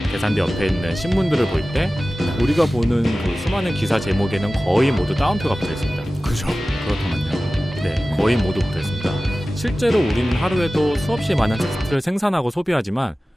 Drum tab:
HH |oooooooo|oooooooo|oooooooo|oooooooo|
SD |--o---o-|--o---o-|--o---o-|--o---o-|
BD |o--o-o-o|o--o-o-o|o--o-o-o|o--o-o-o|

HH |oooooooo|oooooooo|oooooooo|
SD |--o---o-|--o---o-|--o---o-|
BD |o--o-o-o|o--o-o-o|o--o-o-o|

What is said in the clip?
계산대 옆에 있는 신문들을 볼때 네. 우리가 보는 그 수많은 기사 제목에는 거의 모두 따옴표가 붙어 있습니다. 그죠. 그렇더만요. 네, 음. 거의 모두 붙어 있습니다. 실제로 우리는 하루에도 수없이 많은 텍스트를 생산하고 소비하지만